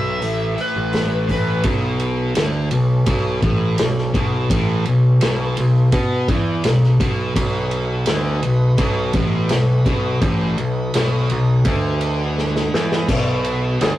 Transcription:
Already playing: B1 B2 D#3 F#3 B3 F#4 B4 E5
0.19 A1 A2 E3 A3 C#4 E4 A4, open hi-hat
0.23 A3
0.55 A2 E3 A3, open hi-hat
0.61 B4
0.76 A1
0.92 A2 E3 A3, snare, open hi-hat
1.28 A1 A2 E3 A3 B4, kick, open hi-hat
1.63 B1 B2, kick, ride
2.00 ride
2.35 D2 D3, snare, ride
2.71 B1 B2, ride
3.06 B1 B2, kick, ride
3.42 A1 A2, kick, ride
3.78 B1 B2, snare, ride
3.98 snare
4.13 B1 B2, kick, ride
4.50 A1 A2, kick, ride
4.85 B1 B2, ride
5.20 B1 B2, snare, ride
5.57 B1 B2, ride
5.92 B2 B3, kick, ride
6.28 E2 E3, kick, ride
6.64 B1 B2, snare, ride
6.84 snare
7.00 B1 B2, kick, ride
7.34 B1 B2 B3 F#4 B4 D#5, kick, ride
7.71 ride
8.06 D2 D3, snare, ride
8.42 B1 B2, ride
8.78 B1 B2, kick, ride
9.13 A1 A2, kick, ride
9.49 B1 B2, snare, ride
9.86 B1 B2, kick, ride
10.20 A1 A2 E4 G4 C5, kick, ride
10.44 F#4 B4 D#5
10.58 B1 B2, ride
10.94 B1 B2, snare, ride
11.30 B1 B2, ride
11.65 D2 D3, kick, ride
12.01 ride
12.38 snare
12.56 snare
12.74 E2 E3, snare
12.92 snare
13.08 B1 B2 B3 F#4 B4 D#5, kick, crash
13.44 ride
13.81 D2 D3, snare, ride

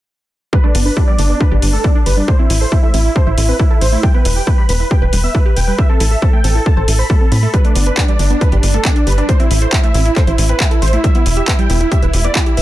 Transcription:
0.53 G3 B4, kick
0.64 A3 D4
0.75 G1 B3 D4, open hi-hat
0.86 D4 B4
0.97 D4 G4, kick
1.08 G3 D5
1.19 G1 A3 D4, open hi-hat
1.29 B3 D4
1.40 D4 B4, kick
1.51 G1 D4 G4
1.62 G1 G3 D4, open hi-hat
1.73 A3 A4
1.84 B3 D4, kick
1.95 D4
2.06 G1 G4 B4, open hi-hat
2.17 G3 D4
2.28 A3 C5, kick
2.39 C4 E4
2.50 A1 E4, open hi-hat
2.61 A4 C5
2.72 E4 C5, kick
2.83 A3 E5
2.94 A1 C4 E4, open hi-hat
3.05 E4
3.16 A4 C5, kick
3.27 A1 E4 C5
3.38 A1 A3 E4, open hi-hat
3.49 C4 B4
3.59 E4, kick
3.70 E4 A4
3.81 A1 C5, open hi-hat
3.92 A3 E4
4.03 G3 G5, kick
4.14 B3 B4
4.25 E1 E4 B4, open hi-hat
4.36 G4 G5
4.47 B4, kick
4.58 G3 B5
4.69 E1 B3 B4, open hi-hat
4.80 E4 B4
4.91 G4 G5, kick
5.02 E1 B4
5.13 E1 G3 B4, open hi-hat
5.24 B3 E5
5.35 E4 B4, kick
5.46 G4 B4
5.56 E1 B4 G5, open hi-hat
5.67 G3 B4
5.78 A3 E5, kick
5.89 C4 A4
6.00 A1 E4 A4, open hi-hat
6.11 A4 E5
6.22 A4 C5, kick
6.33 A3 G5
6.44 A1 C4 A4, open hi-hat
6.55 E4 A4
6.66 A4 A5, kick
6.77 A1 A4 C5
6.88 A1 E4 A4, open hi-hat
6.99 C5 B5
7.10 A3 A4, kick
7.21 C4 A4
7.32 A2 C4 B5, open hi-hat
7.43 A3 A4
7.54 G3 B4, kick, closed hi-hat
7.65 A3 D4, closed hi-hat
7.75 G1 B3 D4, open hi-hat
7.86 D4 B4, closed hi-hat
7.97 D4 G4, kick, clap, closed hi-hat
8.08 G3 D5, closed hi-hat
8.19 G1 A3 D4, open hi-hat
8.30 B3 D4, closed hi-hat
8.41 D4 B4, kick, closed hi-hat
8.52 G1 D4 G4, closed hi-hat
8.63 G1 G3 D4, open hi-hat
8.74 A3 A4, closed hi-hat
8.85 B3 D4, kick, clap, closed hi-hat
8.96 D4, closed hi-hat
9.07 G1 G4 B4, open hi-hat
9.12 closed hi-hat
9.18 G3 D4, closed hi-hat
9.29 A3 C5, kick, closed hi-hat
9.40 C4 E4, closed hi-hat
9.51 A1 E4, open hi-hat
9.62 A4 C5, closed hi-hat
9.73 E4 C5, kick, clap, closed hi-hat
9.83 A3 E5, closed hi-hat
9.94 A1 C4 E4, open hi-hat
10.05 E4, closed hi-hat
10.16 A4 C5, kick, clap, closed hi-hat
10.27 A1 E4 C5, closed hi-hat
10.38 A1 A3 E4, open hi-hat
10.49 C4 B4, closed hi-hat
10.60 E4, kick, clap, closed hi-hat
10.71 E4 A4, closed hi-hat
10.82 A1 C5, open hi-hat
10.88 closed hi-hat
10.93 A3 E4, closed hi-hat
11.04 G3 E5, kick, closed hi-hat
11.15 B3 E4, closed hi-hat
11.26 E1 E4, open hi-hat
11.37 G4 E5, closed hi-hat
11.48 E4 B4, kick, clap, closed hi-hat
11.59 G3 G5, closed hi-hat
11.70 E1 B3 E4, open hi-hat
11.81 E4, closed hi-hat
11.91 G4 E5, kick, closed hi-hat
12.02 E1 E4 B4, closed hi-hat
12.13 E1 G3 E4, open hi-hat
12.24 B3 D5, closed hi-hat
12.35 E4, kick, clap, closed hi-hat
12.46 E4 G4, closed hi-hat
12.57 E1 B4 E5, open hi-hat

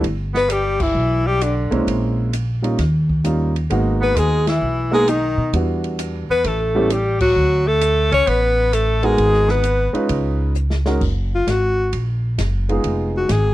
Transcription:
0.04 G1, kick, ride
0.34 B3 B4, snare
0.49 G3 G4, hi-hat pedal, ride
0.80 E3 E4, kick, crash
0.94 B1
1.27 G3 G4
1.41 D3 D4, hi-hat pedal, ride
1.71 B1 G#3 A#3 C4 C#4 E4, ride
1.87 A#1, kick, ride
2.33 hi-hat pedal, ride
2.62 G3 A#3 C#4 D#4 F4, ride
2.79 D#2, kick, snare, ride
3.09 kick
3.24 G3 A#3 C#4 D#4 F4, hi-hat pedal, ride
3.56 ride
3.70 G#1 G#3 A#3 B3 D#4 F#4, kick, ride
4.01 B3 B4
4.15 D#2 G#3 G#4, hi-hat pedal, ride
4.47 E3 E4, snare, ride
4.61 B1
4.91 G#3 A#3 B3 D#4 G#4, snare
5.08 D#3 D#4, hi-hat pedal, ride
5.37 B2
5.53 E2 G3 B3 D4 E4 F#4, kick, ride
5.84 ride
5.99 hi-hat pedal, ride
6.29 E2 B3 B4
6.44 A1 A3 A4, kick, ride
6.75 G3 B3 C#4 E4 G4
6.90 G3 G4, hi-hat pedal, ride
7.20 F#3 F#4, kick, crash
7.36 D2
7.67 A3 A4
7.81 hi-hat pedal, ride
8.11 C#2 C#4 C#5, ride
8.27 A1 B3 B4, kick, ride
8.73 A3 A4, hi-hat pedal, ride
9.03 G#3 B3 D#4 F#4 G#4 A#4, ride
9.18 G#1, kick, ride
9.34 snare
9.48 B3 B4, snare
9.64 hi-hat pedal, ride
9.93 G#3 C#4 D#4 F4 B4, ride
10.09 C#2, kick, ride
10.55 hi-hat pedal
10.70 snare
10.85 G#3 C#4 D#4 F#4 A#4, snare
11.01 F#1, kick, crash
11.35 F4
11.47 G#1 F#4, kick, snare, hi-hat pedal, ride
11.92 A#1, kick, ride
12.38 F#1, kick, snare, hi-hat pedal, ride
12.69 G#3 B3 D#4 F4 G#4, ride
12.84 F1, kick, ride
13.17 F#4
13.29 G#1 G#4, kick, snare, hi-hat pedal, ride

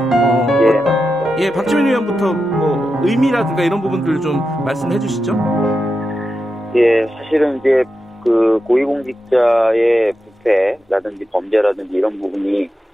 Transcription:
Already playing: C5
0.11 A#2 F5
0.47 C#3 C#5
0.86 D#3 C5
1.25 A#4
1.66 G#3 D#4 A#4
2.09 G3
2.32 F3
2.52 D#3 G#4
2.74 C#3
2.94 C3
3.16 C#3
3.40 D#3
3.85 C3
4.09 F3
4.33 D#3
4.58 C#3
4.81 C3
5.08 A#2
5.32 G#2
5.39 D#3
5.45 C4
5.51 D#4
5.57 G#4
5.63 C5

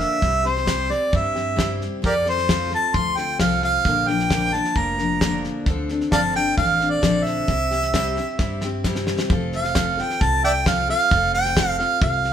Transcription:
Already playing: A#2 D3 F3 A#3 D4 A#4
0.00 E5
0.21 C2 C3 G3 C4 E4 G4, kick, snare
0.43 C4 E4 G4 C5, snare
0.56 snare
0.65 C3 G3 C4 E4 G4, kick, snare, hi-hat pedal
0.89 C4 E4 G4 D5, snare
1.12 G2 G3 C4 E4 G4 E5, kick, snare
1.35 C4 E4 G4, snare
1.56 C3 G3 C4 E4 G4, kick, snare, hi-hat pedal
1.81 snare
2.02 F2 F3 C4 F4 G4 A4 A#4 D5, kick, snare
2.25 C4 F4 A4, snare
2.29 C5
2.38 snare
2.48 F3 C4 F4 A4, kick, snare, hi-hat pedal
2.70 C4 F4 A4, snare
2.75 A5
2.94 D2 F3 C4 F4 A4 C6, kick, snare
3.17 C4 F4 A4 G5, snare
3.39 C2 F3 C4 F4 A4 F5, kick, snare, hi-hat pedal
3.62 F5, snare
3.85 A#1 A#2 D3 F3 A#3 D4 A#4, kick, snare
4.07 F3 A#3 D4 A#4 G5, snare
4.19 snare
4.30 A#2 D3 F3 A#3 D4 A#4, kick, snare, hi-hat pedal
4.53 F3 A#3 D4 A#4 A5, snare
4.64 snare
4.75 F1 F3 A#3 D4 A#4 A#5, kick, snare
4.98 F3 A#3 D4 A#4, snare
5.21 A#2 D3 F3 A#3 D4 A#4, kick, snare, hi-hat pedal
5.44 snare
5.66 D2 D3 F3 C4 D4 A4, kick, snare
5.89 C4 D4 A4, snare
6.01 snare
6.12 G1 D3 F3 C4 D4 A4 D5 F5 A5, kick, snare, hi-hat pedal
6.35 C4 D4 A4 G5, snare
6.57 A1 F3 C4 D4 A4 F5, kick, snare
6.80 C4 D4 A4, snare
6.90 D5
7.01 A#1 D3 F3 C4 D4 A4, kick, snare, hi-hat pedal
7.24 E5, snare
7.47 C2 C3 G3 C4 E4 G4, kick, snare
7.71 C4 E4 G4, snare
7.82 snare
7.94 C3 G3 C4 E4 G4, kick, snare, hi-hat pedal
8.17 C4 E4 G4, snare
8.39 G2 G3 C4 E4 G4, kick, snare
8.61 E4 G4, snare
8.66 C4
8.84 C3 G3 C4 E4 G4, kick, snare, hi-hat pedal
8.95 snare
9.07 snare
9.19 snare
9.30 F1 F3 C4 F4 A4, kick, snare
9.52 F5, snare
9.64 snare
9.74 F3 C4 F4 A4, kick, snare, hi-hat pedal
9.97 C4 F4 A4 G5, snare
10.10 snare
10.21 C2 A5, kick, snare
10.44 D5 E5 G5, snare
10.66 F3 C4 F4 A4 F5, kick, snare, hi-hat pedal
10.89 C4 F4 A4 F5, snare
11.11 F1 F3 C4 F4 A4, kick, snare
11.34 G5, snare
11.45 snare
11.57 F3 C4 F4 A4, kick, snare, hi-hat pedal
11.78 C4 F4 A4 F5, snare
12.01 C2 F5, kick, snare
12.24 snare

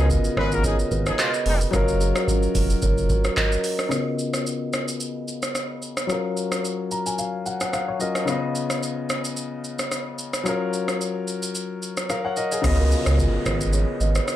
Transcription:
Already playing: C#2 C#3 B3 F4 D#5
0.10 F4 G#4, kick, shaker
0.24 shaker
0.37 G#1 G#3 F4 A#4 B4 C#5, kick, cross-stick
0.52 A#3 F#4 A#4, shaker
0.64 F3 D#4 G#4 C#5, kick, shaker
0.79 shaker
0.91 G#1 G#4 B4, kick, shaker
1.06 F3 D#4 G#4, cross-stick, shaker
1.19 B2 G#3 F4 B4 D#5, cross-stick, clap, shaker
1.34 shaker
1.46 F1 B2 G#3 D#4, open hi-hat
1.61 shaker
1.71 F#1 F#3 C#4 F4 A#4 C#5, kick, cross-stick, shaker
1.76 A#4
1.88 shaker
2.01 F4 G#4, shaker
2.16 F#4 A#4, cross-stick, shaker
2.28 C#4 F#4, kick, shaker
2.42 shaker
2.55 F1 A#4 C#5, kick, open hi-hat, shaker
2.70 shaker
2.82 F#1 A#4 C#5, kick, shaker
2.98 shaker
3.10 F#4 A#4, kick, shaker
3.24 cross-stick, shaker
3.37 A#4 D#5, kick, cross-stick, clap, shaker
3.52 shaker
3.64 open hi-hat, shaker
3.79 cross-stick, shaker
3.89 C#3 B3 F4, cross-stick, shaker
4.19 shaker
4.34 cross-stick, shaker
4.47 shaker
4.73 cross-stick, shaker
4.88 shaker
5.00 shaker
5.28 shaker
5.42 cross-stick, shaker
5.55 cross-stick, shaker
5.82 shaker
5.97 cross-stick, shaker
6.07 F#3 C#4 F4, cross-stick, shaker
6.12 A#4
6.37 shaker
6.52 cross-stick, shaker
6.65 shaker
6.91 A#5, shaker
7.06 G#5, shaker
7.18 F5, shaker
7.46 F#5, shaker
7.61 F#5, cross-stick, shaker
7.73 F5, cross-stick, shaker
7.88 C#5
7.99 F#3 C#4 F4 A#4 D#5, shaker
8.15 cross-stick, shaker
8.25 C#3 B3 F4, cross-stick, shaker
8.30 D#5
8.55 shaker
8.70 cross-stick, shaker
8.83 shaker
9.09 cross-stick, shaker
9.24 shaker
9.37 shaker
9.64 shaker
9.79 cross-stick, shaker
9.92 cross-stick, shaker
10.18 shaker
10.33 cross-stick, shaker
10.44 F#3 C#4 F4, cross-stick, shaker
10.49 A#4
10.73 shaker
10.88 cross-stick, shaker
11.01 shaker
11.28 shaker
11.43 shaker
11.55 shaker
11.82 shaker
11.97 cross-stick, shaker
12.10 A#4 F5, cross-stick, shaker
12.25 C#5 F#5
12.37 A#4 D#5, shaker
12.52 G#4 C#5, shaker
12.62 C#2 C#3 B3 F4, kick, cross-stick, crash, downlifter, shaker
12.67 D#5
12.80 F#4 A#4
12.91 F4 G#4, shaker
13.06 C#2, cross-stick, shaker
13.19 F4 G#4, kick, shaker
13.46 G#1 G#4 B4, kick, cross-stick, shaker
13.61 shaker
13.73 G#4 C#5, shaker
14.00 G#1 B4 D#5, shaker
14.15 G#4 B4, cross-stick, shaker
14.28 cross-stick, shaker

